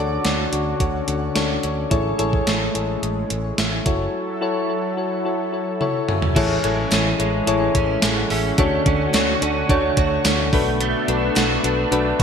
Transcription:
Already playing: D2 D3 C#4 D4 F#4 A4 C#5 D5
0.24 D2 D4 F#4 A4 C#5, snare, closed hi-hat
0.52 D2 D4 F#4 A4 C#5, closed hi-hat
0.80 D2 D4 F#4 A4 C#5, kick, closed hi-hat
1.07 D2 D4 F#4 A4 C#5, closed hi-hat
1.35 D2 D4 F#4 A4 C#5, snare, closed hi-hat
1.63 D2 D4 F#4 A4 C#5, closed hi-hat
1.90 A1 A2 G#3 A3 E4 G#4 A4 C#5, kick, closed hi-hat
2.18 A1 E4 G#4 A4 C#5, closed hi-hat
2.33 kick
2.46 A1 E4 G#4 A4 C#5, snare, closed hi-hat
2.74 A1 E4 G#4 A4 C#5, closed hi-hat
3.02 A1, closed hi-hat
3.30 A1, closed hi-hat
3.44 C#5
3.58 A1 E5, snare, closed hi-hat
3.72 G#5
3.86 F#1 F#3 E4 F#4 A4 C#5, kick, closed hi-hat
4.41 E4 F#4 A4 C#5
4.69 E4 F#4 A4 C#5
4.97 E4 F#4 A4 C#5
5.25 E4 F#4 A4 C#5
5.52 E4 F#4 A4 C#5
5.80 E4 F#4 A4 C#5 E5, high tom
6.08 E4 F#4 A4 C#5 G#5, mid tom
6.22 floor tom
6.36 A1 A2 E3 G#3 C#4 E4 G#4 A4 C#5, kick, closed hi-hat, crash
6.63 A1 G#3 E4 G#4 A4 C#5, closed hi-hat
6.91 A1 C#4 E4 G#4 A4 C#5, snare, clap, closed hi-hat, tambourine
7.19 A1 G#3 E4 G#4 A4 C#5, closed hi-hat
7.47 A1 E3 E4 G#4 A4 C#5, closed hi-hat
7.75 A1 C#4, kick, closed hi-hat
8.02 A1 G#3, snare, clap, closed hi-hat, tambourine
8.17 F#5
8.30 A1 C#4 E5, open hi-hat
8.45 C#5
8.58 D2 D3 A3 D4 F#4 A4 C#5, kick, closed hi-hat
8.86 D2 C#4 D4 F#4 A4 C#5, kick, closed hi-hat
9.13 D2 D4 F#4 A4 C#5, snare, clap, closed hi-hat, tambourine
9.41 D2 C#4 D4 F#4 A4 C#5, closed hi-hat
9.69 D2 A3 D4 F#4 A4 C#5, kick, closed hi-hat
9.97 D2 D4 F#4 A4 C#5, kick, closed hi-hat
10.25 D2 C#4 D4 F#4 A4 C#5, snare, clap, closed hi-hat, tambourine
10.52 B1 B2 A3 B3 D4 F#4 A4 B4, kick, open hi-hat
10.81 A3, closed hi-hat
11.08 B1 D4 F#4 A4 B4, closed hi-hat
11.36 B1 D4 F#4 A4 B4, snare, clap, closed hi-hat, tambourine
11.63 B1 D4 F#4 A4 B4, closed hi-hat
11.91 B1 A3 D4 F#4 A4 B4, closed hi-hat
12.20 B1 F#4, kick, closed hi-hat

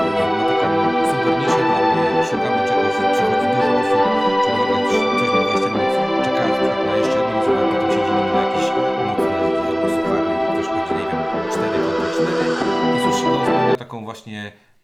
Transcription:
Already playing: E1 G3 E4 G4 B4 E5
0.19 E2 E3 G3 F#5
0.40 E2
0.61 E2 E3 G5, taiko
0.83 E2 E3 B3
1.05 E2 E3 G3
1.26 E2 E3 G3
1.47 E2 E3 A5
1.69 E2 E3 G3
1.90 E2 E3 B3
2.12 E2 E3 B3
2.33 G1 G2 G3 A3 D4 G4 B4 G5, taiko
2.55 G2 G3 B3
2.76 G2 D3 G4
2.98 G2 G3 B3
3.19 G2 G3 A3
3.40 G2 G3 B3
3.61 G2 D3 B3 A5
3.83 G2
4.04 G2 G3 A3 B5, taiko
4.26 G2 G3 D4
4.47 G2 D3 B3
4.68 G2 G3 B3
4.89 G2 G3 A3 D6
5.12 G2 G3 B3
5.33 G2 D3 G3 D4
5.54 G2 G3 D4
5.75 C2 C3 G3 E4 G4 C5 D5, taiko
5.97 C2 E3
6.18 C2 C3 C4
6.40 C2 E3
6.61 C2 C3 G3
6.82 C2 E3
7.03 C2 C3 E3 E5
7.26 C2
7.46 C2 C3 G3 F#5, taiko
7.68 C2 C3 E3 G3
7.89 C2 C3 E3
8.11 C2 E3
8.32 C2 C3 G3
8.53 C2 E3
8.76 C2 C3 G3
8.97 C2 C3 E3 G3
9.18 E1 E2 E3 G3 E4 G4 B4 E5, taiko, cymbal swell
9.40 E2 E3 G3
9.61 E2 E3 E4
9.83 E2 E3 G3
10.04 E2 E3 G3 G4
10.26 E2 E3 G3
10.47 E2 E3 G3
10.70 E2
10.90 E2 E3 G3, taiko
11.12 E2 E3 B3
11.32 E2 E3 G3 A4
11.54 E2 E3 G3
11.75 E2 E3 G3 B4
11.97 E2 E3 G3
12.19 E2 E3 B3
12.40 E2 E3 B3
12.60 E1 E2 E3 G3 B3 E4 G4 B4 B5, taiko, impact
12.83 E2 E3 G3 B3 E4, taiko low-mid
13.04 E1 E2 G3 B3
13.25 E2 G3 E4
13.46 E1 E2 E3 G3 A3 E4 A5, taiko
13.68 E2 E3 G3 B3 E4, taiko low-mid

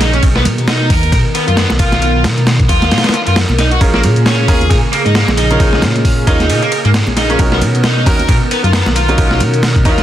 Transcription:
Already playing: A#1 C#3 A#3 G#4
0.00 D#4, snare, closed hi-hat, ride
0.13 C#4, closed hi-hat
0.23 B1 D#3 B3 A#4, kick, closed hi-hat, ride
0.36 B3, snare
0.45 B2, closed hi-hat, ride, high conga, low conga
0.58 B2, closed hi-hat
0.68 D#4, snare, closed hi-hat, ride
0.90 D#2 A#4, kick, closed hi-hat, open hi-hat, muted conga
1.03 closed hi-hat, high conga
1.12 B2 A#4, kick, closed hi-hat, ride, muted conga
1.35 B3, closed hi-hat, ride
1.48 F#2 F4, closed hi-hat
1.57 B3, snare, closed hi-hat, ride
1.70 B1, snare, muted conga, high conga
1.79 F4, kick, closed hi-hat, ride
1.92 snare, closed hi-hat, muted conga
2.02 B1, closed hi-hat, ride
2.24 B2, snare, closed hi-hat, ride, high conga, low conga
2.37 B2, closed hi-hat
2.47 snare, closed hi-hat, ride
2.60 kick, closed hi-hat
2.69 D#2 F4, kick, closed hi-hat, ride, muted conga
2.82 snare, closed hi-hat, high conga
2.91 B2, snare, closed hi-hat, ride
2.98 snare, ride
3.04 B3, snare, closed hi-hat, ride
3.09 snare, ride
3.14 F4, snare, closed hi-hat
3.27 F#2 F4, closed hi-hat, ride
3.36 snare, closed hi-hat, ride
3.49 B1, muted conga, high conga
3.59 D#4, snare, closed hi-hat, ride
3.71 F#4, closed hi-hat
3.81 A#1 C#3 A#3 C#4 F4 G#4 A#4, kick, closed hi-hat, ride
3.94 A#3, snare
4.03 A#2, closed hi-hat, ride, high conga, low conga
4.16 A#2, closed hi-hat
4.26 C#4, snare, closed hi-hat, ride
4.48 D#2 C#4 F4 G#4 A#4, kick, closed hi-hat, open hi-hat, muted conga
4.61 closed hi-hat, high conga
4.70 A#2 G#4, kick, closed hi-hat, ride, muted conga
4.92 A#3, closed hi-hat, ride
5.05 G#2 D#4, closed hi-hat
5.15 A#3, snare, closed hi-hat, ride
5.28 A#1, snare, muted conga, high conga
5.37 D#4, closed hi-hat, ride
5.50 C#4 F4 G#4 A#4, closed hi-hat, muted conga
5.60 A#1 C#4 F4 G#4 A#4, kick, closed hi-hat, ride
5.73 snare
5.82 A#2, snare, closed hi-hat, ride, high conga, low conga
5.95 A#2, closed hi-hat
6.05 kick, closed hi-hat, open hi-hat
6.27 D#2 C#4 D#4 F4 G#4 A#4, kick, closed hi-hat, ride
6.40 snare, closed hi-hat, high conga
6.50 A#2, closed hi-hat, ride
6.62 A#3, ride
6.72 A#4, closed hi-hat, ride
6.85 G#2 A#3, closed hi-hat
6.94 snare, closed hi-hat, ride
7.07 A#1, muted conga, high conga
7.17 D#4, snare, closed hi-hat, ride
7.29 C#4 F4 G#4 A#4, closed hi-hat
7.39 B1 D#3 B3 C#4 D#4 F#4 A#4, kick, closed hi-hat, ride
7.52 B3, snare
7.61 B2, closed hi-hat, ride, high conga, low conga
7.74 B2, closed hi-hat
7.84 D#4, snare, closed hi-hat, ride
8.06 D#2 C#4 D#4 F#4 A#4, kick, closed hi-hat, open hi-hat, muted conga
8.19 closed hi-hat, high conga
8.29 B2 A#4, kick, closed hi-hat, ride, muted conga
8.51 B3, closed hi-hat, ride
8.64 F#2 F4, closed hi-hat
8.73 B3, snare, closed hi-hat, ride
8.86 B1, snare, muted conga, high conga
8.96 F4, closed hi-hat, ride
9.08 C#4 D#4 F#4 A#4, closed hi-hat, muted conga
9.18 B1 C#4 D#4 F#4 A#4, kick, closed hi-hat, ride
9.31 snare
9.40 B2, closed hi-hat, ride, high conga, low conga
9.53 B2, closed hi-hat
9.63 snare, closed hi-hat, ride
9.76 kick, closed hi-hat
9.85 D#2 C#4 D#4 F4 F#4 A#4, kick, closed hi-hat, ride, muted conga
9.98 snare, closed hi-hat, high conga

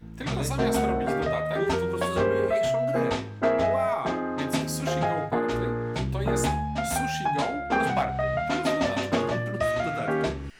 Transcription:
Already playing: A1
0.26 C2, snare, hi-hat pedal
0.58 D#3 A3 C4 F#4, snare
0.73 D2 F#5, snare
0.90 C2
1.04 A1 D#3 A#3 C#4 G4 F5
1.21 D#2, brush sweep, snare
1.26 D#5
1.56 G4
1.68 F2, snare, hi-hat pedal
1.73 A#4
2.01 C#5, snare
2.16 G2 D#3 A#3 C#4 G4, snare
2.20 C5
2.48 E5, muted upright bass stroke
2.63 C3, brush sweep, snare
2.94 E3 A#3 C4 G#4
3.10 G#2, snare, hi-hat pedal
3.42 E3 A#3 C4 E4 G#4 A#4 C5 E5, snare
3.58 F#2 G#4 D#5 E5 G#5, snare
3.90 muted upright bass stroke
4.05 F2 F3 C4 D#4 G#4, brush sweep, snare
4.38 snare
4.53 D#2, snare, hi-hat pedal
4.85 F4 G#4 C5 F5, snare
5.00 G#1 G#4 D#5 F5 G#5, snare
5.32 F3 A#3 D4 G#4, muted upright bass stroke
5.48 A#1, brush sweep, snare
5.95 C2, snare, hi-hat pedal
6.26 F3 A#3 D4 G#4
6.43 D2 G#5, snare, hi-hat pedal
6.75 F5, snare
6.90 D#2, brush sweep, snare
6.96 G5
7.25 G#5
7.38 C#2, snare, hi-hat pedal
7.42 F5
7.70 E3 A#3 C4 G#4 G5, snare
7.85 C2 F#5, snare
8.19 D#5
8.33 D#2 F5
8.49 snare
8.65 D#5, snare
8.81 G2 D5, snare, hi-hat pedal
8.96 snare
9.12 F3 A#3 D4 G#4 C#5, snare
9.28 A#2 D5, snare
9.60 D#5, kick, crash
9.76 D#2 F5, brush sweep, snare
10.07 D#3 A#3 C#4 G4
10.23 C#2, snare, hi-hat pedal

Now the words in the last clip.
Tylko Ale zamiast robić dodatek, dodatków po prostu zrobimy większą grę. Wow! więc Sushi Go Party to jest Sushi Go Plus party, plus dodatki. plus dodatki.